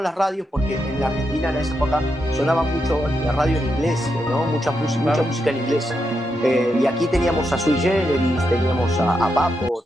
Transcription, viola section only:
0.57 0.97 G3 soft
0.57 0.97 C4 soft
0.98 1.38 G3 soft
0.98 1.38 C4 soft
1.39 1.79 C4 soft
1.39 1.79 G4 soft
1.80 2.20 C4 soft
1.80 2.20 G4 soft
2.21 2.62 C4 soft
2.21 2.61 G4 soft
2.63 3.02 C4 soft
2.63 3.02 G4 soft
3.03 3.43 C4 soft
3.03 3.44 G4 soft
3.44 3.84 G3 soft
3.44 3.85 C4 soft
3.86 4.25 A#3 soft
3.86 4.25 C#4 soft
4.26 4.66 A#3 soft
4.26 4.66 C#4 soft
4.67 5.08 A#3 soft
4.67 5.07 C#4 soft
5.09 5.49 A#3 soft
5.09 5.49 C#4 soft
5.50 5.90 A#3 soft
5.50 5.90 C#4 soft
5.91 6.32 A#3 soft
5.91 6.31 C#4 soft
6.33 6.72 A#3 soft
6.33 6.72 C#4 soft
6.73 7.14 A#3 soft
6.73 7.14 C#4 soft
7.14 7.54 C4 soft
7.14 7.54 F4 soft
7.55 7.95 C4 soft
7.55 7.96 F4 soft
7.97 8.36 C4 soft
7.97 8.36 F4 soft
8.37 8.78 C4 soft
8.37 8.78 F4 soft
8.79 9.18 C4 medium
8.79 9.18 F4 soft
9.19 9.60 C4 soft
9.19 9.60 F4 soft
9.61 9.69 C4 soft
9.61 9.69 F4 soft

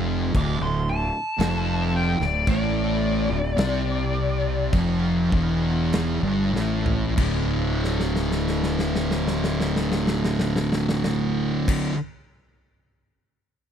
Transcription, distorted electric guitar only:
0.00 0.33 F2 loud
0.34 0.59 D2 loud
0.60 1.02 D2 medium
1.39 2.18 F2 loud
2.20 2.47 D2 medium
2.48 3.29 A2 loud
3.31 3.56 D2 medium
3.57 4.71 C3 loud
4.73 5.31 F2 loud
5.33 6.22 E2 loud
6.23 6.53 G2 loud
6.54 7.16 A2 loud
7.16 11.92 D2 medium
7.16 11.94 A2 loud
7.16 11.94 D3 loud

